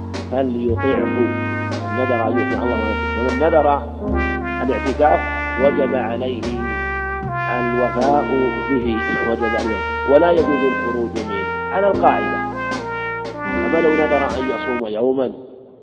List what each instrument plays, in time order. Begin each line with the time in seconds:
Already playing: upright bass F#2, grand piano A#3 C#4 E4 G#4
0.14 snare, hi-hat pedal
0.68 upright bass G2
0.75 muted trumpet C#4
0.91 upright bass G#2, grand piano A#3 C4, brush sweep
0.95 grand piano D#4 F4
1.00 muted trumpet D#4
1.71 snare, hi-hat pedal
1.79 muted trumpet F4
2.23 grand piano C4 D4
2.32 muted trumpet G4
2.50 upright bass D#2, brush sweep, snare
2.59 muted trumpet A#4
3.28 snare, hi-hat pedal
4.01 grand piano G#3 C4
4.07 upright bass D2, grand piano D4, brush sweep
4.12 grand piano F4, muted trumpet G4
4.42 muted trumpet F4
4.68 muted trumpet D#4
4.86 snare, hi-hat pedal
4.93 muted trumpet D4
5.59 grand piano G3 B3
5.65 upright bass G1, grand piano D4, brush sweep
5.70 grand piano F4
6.43 upright bass C#2, snare, hi-hat pedal
6.49 muted trumpet G4
7.22 upright bass C2, brush sweep
7.28 muted trumpet F4
7.99 grand piano A#3 D4 D#4, snare, hi-hat pedal
8.04 grand piano F4, muted trumpet A#4
8.80 upright bass D#2, brush sweep
8.86 muted trumpet G4
9.39 muted trumpet G#4
9.58 snare, hi-hat pedal
9.63 muted trumpet A#4
10.32 grand piano G#3 C4
10.37 upright bass F2, grand piano D#4, muted trumpet C5, brush sweep, snare
10.43 grand piano G4
11.16 snare, hi-hat pedal
11.23 muted trumpet A#4
11.93 upright bass A#1, grand piano G#3 C4 D4 F4, brush sweep, snare
12.01 muted trumpet G#4
12.53 muted trumpet C5
12.71 snare, hi-hat pedal
12.79 muted trumpet A#4
13.25 snare
13.33 muted trumpet D4
13.45 grand piano G3 C4
13.50 upright bass D#2, grand piano D5, brush sweep
13.56 grand piano F4
14.29 upright bass E2, snare, hi-hat pedal
14.36 muted trumpet D#4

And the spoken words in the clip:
فليطعه. من نذر أن يطيع الله فليطيعه فمن نذر الاعتكاف وجب عليه الوفاء به وجب عليه ولا يجوز الخروج منه. على القاعدة. كما لو نذر أن يصوم يوما